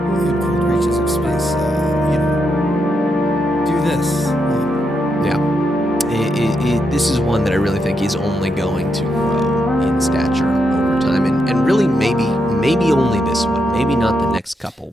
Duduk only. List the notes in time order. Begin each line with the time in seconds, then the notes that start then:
0.05 F4
1.26 D#4
2.46 D4
4.27 C4
4.88 D4
9.07 A#3
9.67 C4
11.47 C4
12.05 A#3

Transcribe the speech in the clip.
and cold reaches of space, uh, you know, do this one. Yeah. It, it, it, this is one that I really think is only going to grow in stature over time, and and really maybe maybe only this one, maybe not the next couple.